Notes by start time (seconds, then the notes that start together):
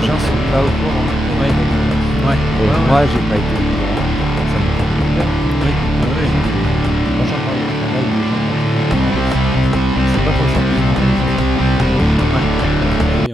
Already playing: D2
0.06 D1 A2 D3, cajon bass
0.25 D1 D2 A2, cajon bass, cajon slap
0.30 D3
0.48 G1, cajon bass
0.66 D1 D2 A2 D3, cajon bass, cajon slap
0.87 D1 A2 D3, cajon bass
1.08 D1 D2 A2, cajon bass, cajon slap
1.12 D3
1.29 D1 A2 D3, cajon bass
1.48 D1 D2 A2 D3, cajon bass, cajon slap
1.70 D1 A2 D3, cajon bass
1.89 D2 A2, cajon bass, cajon slap
1.94 D1 D3
2.12 C2, cajon bass
2.30 D1 D2 A2 D3, cajon bass, cajon slap
2.53 D1 A2 D3, cajon bass
2.72 D1 D2 A2 D3, cajon bass, cajon slap
2.94 D1 A2 D3, cajon bass
3.15 A1 D2 A2, cajon bass, cajon slap
3.19 D3
3.36 D1 A2 D3, cajon bass
3.56 D1 D2, cajon bass, cajon slap
3.60 A2 D3
3.77 G1, cajon bass
3.97 D1 D2, cajon bass, cajon slap
4.01 A2 D3
4.18 D1 D3, cajon bass
4.25 A2
4.37 D1 D2, cajon bass, cajon slap
4.43 A2 D3
4.58 D1 D3, cajon bass
4.64 A2
4.79 D1 D2, cajon bass, cajon slap
4.84 A2 D3
5.00 D1 A2 D3, cajon bass
5.20 D1 D2, cajon bass, cajon slap
5.26 A2 D3
5.41 C2, cajon bass
5.61 D1 D2 A2, cajon bass, cajon slap
5.66 D3
5.82 D1 D3, cajon bass
5.88 A2
6.03 D1 D2 A2, cajon bass, cajon slap
6.08 D3
6.24 D1 D3, cajon bass
6.28 A2
6.44 A1 D2, cajon bass, cajon slap
6.48 A2 D3
6.65 D1 D3, cajon bass
6.70 A2
6.84 D1 D2, cajon bass, cajon slap
6.90 A2 D3
7.06 B1, cajon bass
7.27 D2 A2 D3
7.47 A2 D3
7.69 D2 A2 D3
7.88 A2 D3
8.10 D2 A2 D3
8.32 A2 D3
8.52 D2 A2 D3
8.91 C2 C3 G3, cajon bass, cajon slap
8.97 C4
9.13 C2 G3 C4
9.32 C2 C3 G3, cajon slap
9.36 C4
9.55 C2 G3 C4
9.64 cajon bass
9.73 C2, cajon bass, cajon slap
9.96 C2 G3 C4
10.14 G1 C3 G3, cajon slap
10.19 C4
10.36 C2, cajon bass
10.55 C2 C3, cajon bass, cajon slap
10.60 G3 C4
10.76 C2 C4
10.82 G3
10.96 C2 C3, cajon slap
11.01 G3 C4
11.17 C2 C4
11.22 G3
11.28 cajon bass
11.38 C2, cajon bass, cajon slap
11.59 C2 G3 C4
11.79 E1 C3 G3 C4, cajon slap
11.99 D1 A2 D3, cajon bass
12.03 D2
12.19 D1 D2 A2, cajon slap
12.23 D3
12.41 D1 A2 D3
12.59 D1 D2, cajon slap
12.64 A2 D3
12.81 D1 D3
12.86 A2
12.91 cajon bass
13.00 D1, cajon bass, cajon slap